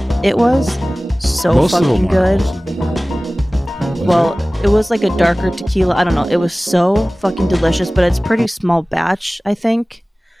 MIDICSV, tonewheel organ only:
0, 0, Header, 1, 2, 480
1, 0, Start_track
1, 0, Tempo, 570885
1, 88, Time_signature, 4, 2, 24, 8
1, 7110, End_track
2, 0, Start_track
2, 0, Title_t, "Tonewheel organ"
2, 0, Program_c, 0, 16
2, 317, Note_on_c, 0, 53, 116
2, 321, Note_on_c, 0, 58, 101
2, 326, Note_on_c, 0, 59, 97
2, 328, Note_on_c, 0, 63, 127
2, 561, Note_off_c, 0, 53, 0
2, 563, Note_off_c, 0, 58, 0
2, 565, Note_off_c, 0, 59, 0
2, 566, Note_off_c, 0, 63, 0
2, 677, Note_on_c, 0, 53, 93
2, 678, Note_on_c, 0, 58, 87
2, 681, Note_on_c, 0, 59, 87
2, 685, Note_on_c, 0, 63, 105
2, 920, Note_off_c, 0, 53, 0
2, 921, Note_off_c, 0, 58, 0
2, 922, Note_off_c, 0, 59, 0
2, 924, Note_off_c, 0, 63, 0
2, 1039, Note_on_c, 0, 59, 30
2, 1047, Note_on_c, 0, 65, 32
2, 1101, Note_off_c, 0, 59, 0
2, 1105, Note_off_c, 0, 65, 0
2, 1277, Note_on_c, 0, 53, 115
2, 1282, Note_on_c, 0, 58, 112
2, 1283, Note_on_c, 0, 59, 110
2, 1285, Note_on_c, 0, 63, 121
2, 1599, Note_off_c, 0, 53, 0
2, 1602, Note_off_c, 0, 58, 0
2, 1602, Note_off_c, 0, 59, 0
2, 1604, Note_off_c, 0, 63, 0
2, 1761, Note_on_c, 0, 53, 82
2, 1765, Note_on_c, 0, 58, 85
2, 1769, Note_on_c, 0, 59, 84
2, 1771, Note_on_c, 0, 63, 100
2, 1844, Note_off_c, 0, 53, 0
2, 1846, Note_off_c, 0, 58, 0
2, 1848, Note_off_c, 0, 59, 0
2, 1849, Note_off_c, 0, 63, 0
2, 1881, Note_on_c, 0, 59, 31
2, 1890, Note_on_c, 0, 63, 34
2, 1942, Note_off_c, 0, 59, 0
2, 1946, Note_off_c, 0, 63, 0
2, 2239, Note_on_c, 0, 53, 115
2, 2239, Note_on_c, 0, 58, 108
2, 2242, Note_on_c, 0, 59, 119
2, 2247, Note_on_c, 0, 63, 127
2, 2481, Note_off_c, 0, 53, 0
2, 2482, Note_off_c, 0, 58, 0
2, 2483, Note_off_c, 0, 59, 0
2, 2485, Note_off_c, 0, 63, 0
2, 2600, Note_on_c, 0, 53, 97
2, 2601, Note_on_c, 0, 58, 87
2, 2604, Note_on_c, 0, 59, 83
2, 2607, Note_on_c, 0, 63, 106
2, 2842, Note_off_c, 0, 53, 0
2, 2842, Note_off_c, 0, 58, 0
2, 2844, Note_off_c, 0, 59, 0
2, 2846, Note_off_c, 0, 63, 0
2, 2960, Note_on_c, 0, 59, 30
2, 2969, Note_on_c, 0, 63, 34
2, 3022, Note_off_c, 0, 59, 0
2, 3026, Note_off_c, 0, 63, 0
2, 3195, Note_on_c, 0, 53, 125
2, 3198, Note_on_c, 0, 58, 111
2, 3202, Note_on_c, 0, 59, 113
2, 3204, Note_on_c, 0, 61, 127
2, 3519, Note_off_c, 0, 53, 0
2, 3520, Note_off_c, 0, 58, 0
2, 3522, Note_off_c, 0, 59, 0
2, 3523, Note_off_c, 0, 61, 0
2, 3563, Note_on_c, 0, 68, 62
2, 3569, Note_on_c, 0, 65, 56
2, 3680, Note_off_c, 0, 68, 0
2, 3683, Note_off_c, 0, 65, 0
2, 3683, Note_on_c, 0, 70, 84
2, 3798, Note_off_c, 0, 70, 0
2, 3805, Note_on_c, 0, 73, 66
2, 3808, Note_on_c, 0, 70, 57
2, 4034, Note_off_c, 0, 73, 0
2, 4036, Note_off_c, 0, 70, 0
2, 4158, Note_on_c, 0, 56, 117
2, 4162, Note_on_c, 0, 60, 110
2, 4164, Note_on_c, 0, 61, 119
2, 4168, Note_on_c, 0, 65, 127
2, 4401, Note_off_c, 0, 56, 0
2, 4403, Note_off_c, 0, 60, 0
2, 4404, Note_off_c, 0, 61, 0
2, 4406, Note_off_c, 0, 65, 0
2, 4520, Note_on_c, 0, 56, 92
2, 4522, Note_on_c, 0, 60, 82
2, 4526, Note_on_c, 0, 61, 78
2, 4529, Note_on_c, 0, 65, 97
2, 4762, Note_off_c, 0, 56, 0
2, 4763, Note_off_c, 0, 60, 0
2, 4765, Note_off_c, 0, 61, 0
2, 4767, Note_off_c, 0, 65, 0
2, 4878, Note_on_c, 0, 61, 29
2, 4888, Note_on_c, 0, 63, 31
2, 4941, Note_off_c, 0, 61, 0
2, 4946, Note_off_c, 0, 63, 0
2, 5121, Note_on_c, 0, 56, 112
2, 5123, Note_on_c, 0, 60, 105
2, 5126, Note_on_c, 0, 61, 108
2, 5128, Note_on_c, 0, 65, 127
2, 5442, Note_off_c, 0, 56, 0
2, 5443, Note_off_c, 0, 60, 0
2, 5445, Note_off_c, 0, 61, 0
2, 5446, Note_off_c, 0, 65, 0
2, 5603, Note_on_c, 0, 56, 94
2, 5605, Note_on_c, 0, 60, 87
2, 5607, Note_on_c, 0, 61, 80
2, 5611, Note_on_c, 0, 65, 100
2, 5685, Note_off_c, 0, 56, 0
2, 5686, Note_off_c, 0, 60, 0
2, 5687, Note_off_c, 0, 61, 0
2, 5689, Note_off_c, 0, 65, 0
2, 5722, Note_on_c, 0, 61, 30
2, 5731, Note_on_c, 0, 65, 35
2, 5783, Note_off_c, 0, 61, 0
2, 5787, Note_off_c, 0, 65, 0
2, 6081, Note_on_c, 0, 58, 118
2, 6083, Note_on_c, 0, 61, 104
2, 6089, Note_on_c, 0, 63, 108
2, 6090, Note_on_c, 0, 66, 125
2, 6323, Note_off_c, 0, 58, 0
2, 6324, Note_off_c, 0, 61, 0
2, 6327, Note_off_c, 0, 63, 0
2, 6327, Note_off_c, 0, 66, 0
2, 6444, Note_on_c, 0, 58, 82
2, 6450, Note_on_c, 0, 61, 89
2, 6450, Note_on_c, 0, 63, 89
2, 6455, Note_on_c, 0, 66, 103
2, 6684, Note_off_c, 0, 58, 0
2, 6687, Note_off_c, 0, 63, 0
2, 6688, Note_off_c, 0, 61, 0
2, 6690, Note_off_c, 0, 66, 0
2, 6810, Note_on_c, 0, 63, 31
2, 6817, Note_on_c, 0, 65, 36
2, 6867, Note_off_c, 0, 63, 0
2, 6871, Note_off_c, 0, 65, 0
2, 7043, Note_on_c, 0, 58, 118
2, 7049, Note_on_c, 0, 61, 107
2, 7050, Note_on_c, 0, 63, 111
2, 7053, Note_on_c, 0, 66, 124
2, 7110, Note_off_c, 0, 58, 0
2, 7110, Note_off_c, 0, 61, 0
2, 7110, Note_off_c, 0, 63, 0
2, 7110, Note_off_c, 0, 66, 0
2, 7110, End_track
0, 0, End_of_file